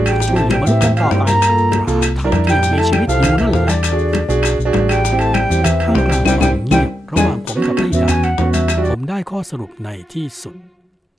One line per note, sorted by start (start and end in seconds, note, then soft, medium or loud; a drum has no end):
0.00 0.61 A1 medium
0.00 0.15 D4 medium
0.00 0.15 F#4 medium
0.00 0.15 G#4 loud
0.05 0.38 G3 medium
0.05 0.37 G5 medium
0.05 high bongo soft
0.05 high conga soft
0.05 high timbale medium
0.05 claves medium
0.05 maracas medium
0.20 high bongo medium
0.20 high conga soft
0.20 maracas medium
0.28 0.55 C4 medium
0.28 0.55 E4 medium
0.28 0.55 G4 medium
0.35 0.49 A3 medium
0.35 0.51 A5 medium
0.35 high bongo soft
0.35 high conga soft
0.35 high timbale medium
0.35 maracas soft
0.49 0.65 G3 medium
0.49 0.68 G5 medium
0.49 high bongo medium
0.49 high conga loud
0.49 high timbale medium
0.49 claves medium
0.49 maracas soft
0.64 1.09 A2 medium
0.64 0.95 E3 medium
0.64 0.93 C4 medium
0.64 0.93 E4 medium
0.64 0.93 G4 medium
0.64 0.95 E5 medium
0.64 high bongo soft
0.64 high conga soft
0.64 maracas medium
0.81 high bongo medium
0.81 high conga soft
0.81 low conga medium
0.81 high timbale medium
0.81 claves medium
0.81 maracas medium
0.95 1.12 F3 medium
0.95 1.12 F5 medium
0.95 high conga soft
0.95 high timbale medium
0.95 maracas soft
1.02 1.35 C4 medium
1.02 1.36 E4 medium
1.02 1.36 G4 medium
1.11 1.81 G2 medium
1.11 1.26 G3 medium
1.11 1.25 G5 medium
1.11 high bongo medium
1.11 low bongo medium
1.11 high conga soft
1.11 low timbale medium
1.11 maracas soft
1.26 1.83 A#3 medium
1.26 1.83 A#5 loud
1.26 high bongo soft
1.26 high conga medium
1.26 high timbale medium
1.26 maracas medium
1.42 high bongo medium
1.42 high conga soft
1.42 high timbale loud
1.42 claves medium
1.42 maracas medium
1.49 1.76 A#3 medium
1.49 1.76 F4 medium
1.49 1.76 A4 medium
1.57 high bongo soft
1.57 high conga soft
1.57 maracas soft
1.72 high bongo medium
1.72 high conga medium
1.72 high timbale medium
1.72 maracas soft
1.87 2.29 C2 medium
1.87 2.02 A#3 medium
1.87 2.02 F4 medium
1.87 2.03 A4 loud
1.87 high bongo soft
1.87 high conga soft
1.87 maracas medium
2.02 high bongo medium
2.02 high conga soft
2.02 high timbale medium
2.02 claves medium
2.02 maracas medium
2.18 high conga soft
2.18 maracas soft
2.24 2.57 D4 medium
2.24 2.57 E4 medium
2.24 2.57 A#4 loud
2.32 3.02 F2 medium
2.32 high bongo medium
2.32 low bongo medium
2.32 high conga medium
2.32 high timbale medium
2.32 maracas soft
2.47 2.80 G3 medium
2.47 2.80 G5 loud
2.47 high bongo soft
2.47 high conga soft
2.47 high timbale medium
2.47 claves medium
2.47 maracas medium
2.63 high bongo medium
2.63 high conga soft
2.63 maracas medium
2.71 2.97 E4 medium
2.71 2.98 G4 medium
2.71 2.98 A4 medium
2.77 2.95 A3 medium
2.77 2.94 A5 medium
2.77 high bongo soft
2.77 high conga soft
2.77 high timbale medium
2.77 maracas soft
2.93 3.08 G3 medium
2.93 3.07 G5 medium
2.93 high bongo medium
2.93 high conga loud
2.93 high timbale medium
2.93 claves medium
2.93 maracas soft
3.07 3.50 C2 medium
3.07 3.36 F3 medium
3.07 3.34 E4 medium
3.07 3.34 G4 medium
3.07 3.35 A4 medium
3.07 3.36 F5 loud
3.07 high bongo soft
3.07 high conga soft
3.07 maracas medium
3.23 high bongo medium
3.23 high conga soft
3.23 low conga medium
3.23 high timbale medium
3.23 claves medium
3.23 maracas medium
3.38 3.52 E3 medium
3.38 3.52 E5 medium
3.38 high conga soft
3.38 low conga medium
3.38 high timbale medium
3.38 maracas soft
3.45 3.77 E4 medium
3.45 3.78 G4 medium
3.45 3.78 A4 medium
3.52 4.23 E2 medium
3.52 3.70 F3 medium
3.52 3.71 F5 medium
3.52 high bongo medium
3.52 low bongo medium
3.52 high conga soft
3.52 maracas soft
3.68 4.29 D3 medium
3.68 4.29 D5 medium
3.68 high bongo soft
3.68 high conga medium
3.68 high timbale medium
3.68 maracas medium
3.83 high bongo medium
3.83 high timbale medium
3.83 claves medium
3.83 maracas medium
3.92 4.18 D4 medium
3.92 4.18 F#4 medium
3.92 4.19 G#4 medium
3.99 high bongo soft
3.99 high conga soft
3.99 maracas soft
4.13 high bongo medium
4.13 high conga medium
4.13 high timbale medium
4.13 maracas soft
4.29 4.57 B1 medium
4.29 4.55 D4 medium
4.29 4.56 F#4 medium
4.29 4.56 G#4 loud
4.29 high bongo soft
4.29 high conga soft
4.29 maracas medium
4.43 high bongo medium
4.43 high conga soft
4.43 high timbale medium
4.43 claves medium
4.43 maracas medium
4.59 4.73 B1 medium
4.59 high conga soft
4.59 maracas soft
4.65 4.98 D4 loud
4.65 4.99 F#4 medium
4.65 4.99 G#4 loud
4.73 5.45 A1 medium
4.73 high bongo medium
4.73 low bongo medium
4.73 high conga medium
4.73 high timbale medium
4.73 low timbale medium
4.73 maracas soft
4.89 5.21 G3 medium
4.89 5.21 G5 loud
4.89 high bongo soft
4.89 high conga soft
4.89 high timbale medium
4.89 claves medium
4.89 maracas medium
5.05 high bongo medium
5.05 high conga soft
5.05 maracas medium
5.11 5.38 C4 medium
5.11 5.39 E4 medium
5.11 5.39 G4 medium
5.19 5.36 A3 medium
5.19 5.35 A5 loud
5.19 high bongo soft
5.19 high conga soft
5.19 high timbale medium
5.19 maracas soft
5.34 5.66 G3 medium
5.34 5.66 G5 loud
5.34 high bongo medium
5.34 high conga medium
5.34 high timbale medium
5.34 claves medium
5.34 maracas soft
5.49 5.93 E2 medium
5.49 5.76 C4 medium
5.49 5.76 E4 medium
5.49 5.77 G4 medium
5.49 high bongo soft
5.49 high conga soft
5.49 maracas medium
5.64 5.95 E3 medium
5.64 5.96 E5 loud
5.64 high bongo medium
5.64 high conga soft
5.64 low conga medium
5.64 high timbale medium
5.64 claves medium
5.64 maracas medium
5.80 high conga soft
5.80 high timbale medium
5.80 maracas soft
5.87 6.20 C4 medium
5.87 6.20 E4 medium
5.87 6.20 G4 medium
5.93 6.24 C2 loud
5.93 6.25 G3 medium
5.93 6.26 G5 loud
5.93 high bongo medium
5.93 low bongo medium
5.93 high conga soft
5.93 low timbale medium
5.98 maracas soft
6.09 high bongo soft
6.09 high timbale medium
6.09 maracas medium
6.25 6.37 C2 medium
6.25 6.34 G3 loud
6.25 6.36 C4 medium
6.25 6.36 E4 medium
6.25 6.36 G4 medium
6.25 6.36 G5 loud
6.25 low bongo medium
6.25 high conga loud
6.25 high timbale loud
6.25 claves loud
6.25 maracas loud
6.40 6.52 C2 loud
6.40 6.48 G3 loud
6.40 6.51 C4 medium
6.40 6.51 E4 medium
6.40 6.51 G4 medium
6.40 6.51 G5 medium
6.40 low bongo loud
6.40 high conga loud
6.40 high timbale loud
6.40 claves loud
6.40 maracas medium
6.70 6.82 C2 medium
6.70 6.79 G3 medium
6.70 6.81 C4 loud
6.70 6.81 E4 medium
6.70 6.81 G4 loud
6.70 6.82 G5 loud
6.70 low bongo loud
6.70 high conga loud
6.70 high timbale loud
6.70 claves loud
6.70 maracas medium
7.16 7.28 E2 loud
7.16 7.24 G#3 loud
7.16 7.27 D4 medium
7.16 7.27 E4 medium
7.16 7.27 G#4 medium
7.16 7.27 G#5 loud
7.16 low bongo loud
7.16 high conga loud
7.16 high timbale medium
7.16 claves loud
7.16 maracas loud
7.47 high bongo medium
7.47 high conga soft
7.47 maracas medium
7.55 7.82 B3 medium
7.55 7.82 C#4 medium
7.55 7.83 F#4 medium
7.62 high bongo soft
7.62 high conga soft
7.62 high timbale medium
7.62 maracas soft
7.77 high bongo medium
7.77 high conga medium
7.77 high timbale medium
7.77 claves medium
7.77 maracas soft
7.92 8.35 E2 medium
7.92 8.26 B3 medium
7.92 8.26 C#4 medium
7.92 8.26 F#4 medium
7.92 8.11 E5 medium
7.92 high bongo soft
7.92 high conga soft
7.92 maracas medium
8.08 8.25 G#5 loud
8.08 high bongo medium
8.08 high conga soft
8.08 low conga medium
8.08 high timbale medium
8.08 claves medium
8.08 maracas medium
8.23 8.52 F#5 medium
8.23 high conga soft
8.23 high timbale medium
8.23 maracas soft
8.38 8.95 E2 medium
8.38 8.66 B3 medium
8.38 8.66 C#4 medium
8.38 8.66 F#4 medium
8.38 high bongo medium
8.38 low bongo medium
8.38 high conga soft
8.38 low timbale medium
8.38 maracas soft
8.53 8.85 E5 medium
8.53 high bongo soft
8.53 high conga medium
8.53 high timbale medium
8.53 maracas medium
8.68 high bongo medium
8.68 high conga soft
8.68 high timbale medium
8.68 claves medium
8.68 maracas medium
8.77 8.95 G3 medium
8.77 8.95 D4 medium
8.77 8.95 F#4 medium
8.84 8.95 D5 medium
8.84 high bongo soft
8.84 high conga soft
8.84 maracas soft